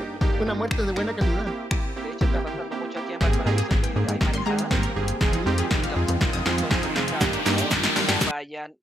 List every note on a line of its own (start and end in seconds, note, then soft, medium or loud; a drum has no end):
0.00 0.16 G2 medium
0.00 0.16 A#3 medium
0.00 0.17 D4 medium
0.00 0.17 D#4 medium
0.00 0.17 G4 medium
0.21 0.41 G2 loud
0.21 0.42 A#3 loud
0.21 0.42 D4 loud
0.21 0.42 D#4 loud
0.21 0.42 G4 loud
0.21 kick loud
0.46 0.67 G2 medium
0.46 0.66 A#3 medium
0.46 0.67 D4 medium
0.46 0.67 D#4 medium
0.46 0.67 F4 medium
0.71 0.91 G2 medium
0.71 0.91 A#3 medium
0.71 0.92 D4 medium
0.71 0.92 D#4 medium
0.71 0.92 G4 medium
0.71 finger snap loud
0.71 kick loud
0.96 1.17 G2 medium
0.96 1.17 A#3 medium
0.96 1.17 D4 medium
0.96 1.17 D#4 medium
0.96 1.17 A#4 medium
0.96 finger snap medium
1.21 1.41 A#3 loud
1.21 1.42 C4 loud
1.21 1.42 E4 medium
1.21 1.42 G4 loud
1.21 kick loud
1.46 1.67 A#3 medium
1.46 1.67 C4 medium
1.46 1.67 E4 medium
1.46 1.67 G4 medium
1.71 1.91 A#3 medium
1.71 1.92 C4 medium
1.71 1.92 E4 medium
1.71 1.92 G4 medium
1.71 finger snap loud
1.71 kick loud
1.96 2.16 A#3 medium
1.96 2.17 C4 medium
1.96 2.17 E4 medium
1.96 2.17 G4 medium
2.21 2.41 A#3 loud
2.21 2.42 C4 loud
2.21 2.42 E4 loud
2.21 2.42 G4 loud
2.21 kick loud
2.46 2.67 A#3 medium
2.46 2.67 C4 medium
2.46 2.67 E4 medium
2.46 2.67 G4 medium
2.71 2.92 A#3 medium
2.71 2.92 C4 medium
2.71 2.92 E4 medium
2.71 2.92 G4 medium
2.96 3.16 A#3 medium
2.96 3.16 C4 medium
2.96 3.17 E4 medium
2.96 3.17 G4 medium
3.21 3.37 G#1 loud
3.21 5.19 D#3 medium
3.21 3.31 G3 medium
3.21 5.19 G#3 medium
3.21 3.41 A#3 loud
3.21 5.19 A#3 medium
3.21 7.17 C4 medium
3.21 3.41 C4 loud
3.21 5.19 G4 medium
3.21 3.42 G4 medium
3.21 3.42 G#4 loud
3.21 kick loud
3.21 snare soft
3.21 riser medium
3.33 3.43 C4 medium
3.33 closed hi-hat soft
3.46 3.62 G#2 loud
3.46 3.56 A#3 medium
3.46 3.66 A#3 loud
3.46 3.67 C4 loud
3.46 3.67 G4 loud
3.46 3.67 G#4 loud
3.58 3.68 G#4 loud
3.58 closed hi-hat medium
3.71 3.87 G#1 loud
3.71 3.91 A#3 medium
3.71 3.91 C4 medium
3.71 3.81 C4 medium
3.71 3.92 G4 medium
3.71 3.92 G#4 medium
3.71 kick loud
3.71 snare medium
3.83 3.93 G5 medium
3.83 closed hi-hat soft
3.96 4.04 G#2 loud
3.96 4.16 A#3 medium
3.96 4.16 C4 medium
3.96 4.16 G4 medium
3.96 4.17 G#4 medium
4.08 4.17 G#2 medium
4.08 closed hi-hat medium
4.21 4.29 G#1 loud
4.21 4.41 A#3 medium
4.21 4.41 C4 medium
4.21 4.42 G4 medium
4.21 4.42 A#4 medium
4.21 kick loud
4.21 snare medium
4.34 4.42 G#1 medium
4.34 4.43 C6 loud
4.34 closed hi-hat medium
4.46 4.62 G#2 loud
4.46 4.66 A#3 medium
4.46 4.66 C4 medium
4.46 4.67 G4 medium
4.46 4.67 G#4 medium
4.46 4.56 A#5 medium
4.59 closed hi-hat medium
4.71 4.87 G#1 loud
4.71 4.81 G3 medium
4.71 4.91 A#3 loud
4.71 4.91 C4 loud
4.71 4.91 G4 loud
4.71 4.92 A#4 loud
4.71 kick loud
4.71 snare medium
4.83 4.93 C4 medium
4.83 closed hi-hat soft
4.96 5.12 G1 medium
4.96 5.16 A#3 medium
4.96 5.16 C4 medium
4.96 5.16 G4 medium
4.96 5.17 G#4 medium
5.08 closed hi-hat medium
5.21 5.37 F1 loud
5.21 7.19 D#3 medium
5.21 7.19 F3 medium
5.21 5.31 F3 medium
5.21 7.19 G#3 medium
5.21 5.41 C4 loud
5.21 5.41 D#4 loud
5.21 7.19 F4 medium
5.21 5.42 F4 loud
5.21 5.42 G#4 loud
5.21 kick loud
5.21 snare medium
5.33 5.43 D#4 medium
5.33 closed hi-hat soft
5.46 5.62 F2 loud
5.46 5.56 C4 medium
5.46 5.66 C4 loud
5.46 5.67 D#4 loud
5.46 5.67 F4 medium
5.46 5.67 G4 loud
5.58 5.68 G#4 loud
5.58 closed hi-hat medium
5.71 5.87 F1 loud
5.71 5.91 C4 medium
5.71 5.91 D#4 medium
5.71 5.81 D#4 medium
5.71 5.91 F4 medium
5.71 5.92 G4 medium
5.71 kick loud
5.71 snare medium
5.84 5.93 F5 medium
5.84 closed hi-hat soft
5.96 6.04 F2 loud
5.96 6.16 C4 medium
5.96 6.16 D#4 medium
5.96 6.17 F4 medium
5.96 6.17 G#4 medium
6.08 6.17 F2 loud
6.08 closed hi-hat medium
6.21 6.29 F1 loud
6.21 6.41 C4 medium
6.21 6.41 D#4 medium
6.21 6.41 F4 medium
6.21 6.42 A#4 loud
6.21 kick loud
6.21 snare medium
6.33 6.42 F1 loud
6.33 6.43 D#6 loud
6.33 closed hi-hat medium
6.46 6.62 F2 loud
6.46 6.66 C4 medium
6.46 6.66 D#4 medium
6.46 6.66 F4 medium
6.46 6.66 G#4 medium
6.46 6.55 C6 medium
6.46 snare medium
6.58 closed hi-hat medium
6.70 6.87 F1 medium
6.70 6.80 F3 medium
6.70 6.91 C4 loud
6.70 6.91 D#4 loud
6.70 6.91 F4 loud
6.70 6.91 G#4 loud
6.70 kick loud
6.70 snare medium
6.83 6.93 D#4 medium
6.83 closed hi-hat soft
6.95 7.12 F1 medium
6.95 7.16 C4 medium
6.95 7.16 D#4 medium
6.95 7.16 F4 medium
6.95 7.16 G#4 loud
6.95 snare medium
7.08 closed hi-hat medium
7.20 7.37 G1 loud
7.20 7.30 D#3 medium
7.20 8.31 D#3 medium
7.20 8.31 G3 medium
7.20 7.41 A#3 loud
7.20 8.31 A#3 medium
7.20 7.41 D4 loud
7.20 8.31 D4 medium
7.20 7.41 D#4 loud
7.20 8.31 G4 medium
7.20 7.41 G4 loud
7.20 kick loud
7.20 snare medium
7.20 shaker medium
7.33 7.43 D4 medium
7.33 closed hi-hat medium
7.33 shaker medium
7.45 7.62 G2 loud
7.45 7.66 A#3 loud
7.45 7.56 A#3 medium
7.45 7.66 D4 loud
7.45 7.66 D#4 loud
7.45 7.66 G4 loud
7.45 snare medium
7.45 open hi-hat medium
7.45 shaker medium
7.58 7.68 G4 loud
7.58 closed hi-hat medium
7.58 shaker medium
7.70 7.87 G1 loud
7.70 7.91 A#3 medium
7.70 7.91 D4 medium
7.70 7.81 D4 medium
7.70 7.91 D#4 medium
7.70 7.91 F4 medium
7.70 kick loud
7.70 snare loud
7.70 shaker medium
7.83 7.93 D#5 medium
7.83 snare loud
7.83 closed hi-hat medium
7.83 shaker medium
7.95 8.04 G2 loud
7.95 8.16 A#3 medium
7.95 8.16 D4 medium
7.95 8.16 D#4 medium
7.95 8.16 F4 loud
7.95 snare loud
7.95 open hi-hat medium
7.95 shaker medium
8.08 8.17 G2 loud
8.08 snare loud
8.08 closed hi-hat medium
8.08 shaker medium
8.20 8.29 G1 loud
8.20 8.31 A#3 medium
8.20 8.31 D4 medium
8.20 8.31 D#4 medium
8.20 8.31 G4 loud
8.20 kick loud
8.20 snare loud
8.20 shaker medium